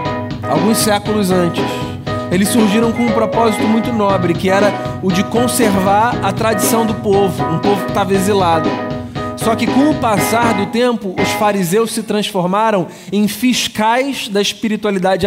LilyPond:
<<
  \new Staff \with { instrumentName = "Clean electric guitar" } { \time 4/4 \key gis \minor \tempo 4 = 119 r4 <dis' gis' b'>16 r4. r16 <dis' gis' b'>16 r8. | r4 <dis' gis' b'>16 r4. r16 <dis' gis' b'>16 r8. | r4 <dis' fis' b'>16 r4. r16 <dis' fis' b'>16 r8. | r4 <dis' fis' b'>16 r4. r16 <dis' fis' b'>16 r8. |
r4 <dis' gis' b'>16 r4. r16 <dis' gis' b'>16 r8. | <dis' gis' b'>8 <dis' gis' b'>8 r4 <dis' gis' b'>8 r4. | }
  \new Staff \with { instrumentName = "Clean electric guitar" } { \time 4/4 \key gis \minor <dis' b'>16 r2. r8. | r4. r16 <b gis'>16 cis''8 <dis' b'>16 <b gis'>4~ <b gis'>16 | r1 | r1 |
r1 | <b gis'>8 <b gis'>8 r4 <b gis'>8 r4. | }
  \new Staff \with { instrumentName = "Grand piano" } { \time 4/4 \key gis \minor << { <ais' fis''>8 r2. r8 | r1 | r1 | r2 r8 b''8 fis''8 dis''8 |
r1 | r1 | } \\ { <b dis' gis' dis''>8 r16 <b dis' gis' dis''>16 r16 <b dis' gis' dis''>8 r16 <b dis' gis' dis''>16 r16 <b dis' gis' dis''>8 r16 <b dis' gis' b'>8 r16 | <b dis' gis' dis''>8 r16 <b dis' gis' dis''>16 r16 <b dis' gis' dis''>8 r16 <b dis' gis' dis''>16 r16 <b dis' gis' dis''>8 r16 <b dis' gis' dis''>8 r16 | <b dis' fis' dis''>8 r16 <b dis' fis' dis''>16 r16 <b dis' fis' dis''>8 r16 <b dis' fis' dis''>16 r16 <b dis' fis' dis''>8 r16 <b dis' fis' dis''>8 r16 | <b dis' fis' gis'>8 r16 <b dis' fis' dis''>16 r16 <b dis' fis' dis''>8 r16 <b dis' fis' dis''>16 r16 <b dis' fis' dis''>8 r16 <b dis' fis' dis''>8 r16 |
<b dis' gis' dis''>8 r16 <b dis' gis' dis''>16 r16 <b dis' gis' dis''>8 r16 <b dis' gis' dis''>16 r16 <b dis' gis' dis''>8 r16 <b dis' gis' dis''>8 r16 | <b dis' gis' dis''>8 <b dis' gis' dis''>8 r4 <b dis' gis' dis''>8 r4. | } >> }
  \new Staff \with { instrumentName = "Picked electric bass" } { \clef bass \time 4/4 \key gis \minor gis,,8. gis,,16 gis,8 dis,4 gis,8 e,,8 fis,,8 | gis,,8. gis,,16 gis,8 dis,8 dis,8 r16 gis,16 gis,,16 r16 ais,,8 | b,,8. b,,16 b,8 fis,,4 ais,,8 gis,,8 ais,,8 | b,,8. b,,16 b,8 fis,,8 fis,,8 b,8 b,,16 r16 e,,16 fis,,16 |
gis,,8. gis,,16 gis,8 dis,4 gis,8 e,,8 fis,,8 | gis,,8 gis,,8 r4 gis,,8 r4. | }
  \new DrumStaff \with { instrumentName = "Drums" } \drummode { \time 4/4 <hh bd>8 <hh bd>8 <hh sn>16 sn16 <hh bd>8 <hh bd>8 <hh bd>8 <hh sn>8 <hh bd>8 | <hh bd>16 hh16 <hh bd>8 <hh sn>16 sn16 <hh bd>8 <hh bd>8 <hh bd>8 <hh sn>8 <hh bd>8 | <hh bd>16 hh16 <hh bd>8 <hh sn>16 sn16 <hh bd>8 <hh bd>8 <hh bd>8 <hh sn>8 <hh bd>16 hh16 | <hh bd>8 <hh bd>8 <hh sn>16 sn16 <hh bd>8 <hh bd>8 <hh bd>8 <hh sn>16 sn16 <hh bd>8 |
<hh bd>16 hh16 <hh bd>8 <hh sn>8 <hh bd>8 <hh bd>8 <hh bd>8 <hh sn>16 sn16 <hh bd>8 | <cymc bd sn>8 <bd sn>8 r4 <cymc bd sn>4 r4 | }
>>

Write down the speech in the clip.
alguns séculos antes. Eles surgiram com um propósito muito nobre, que era o de conservar a tradição do povo, um povo que estava exilado. Só que com o passar do tempo, os fariseus se transformaram em fiscais da espiritualidade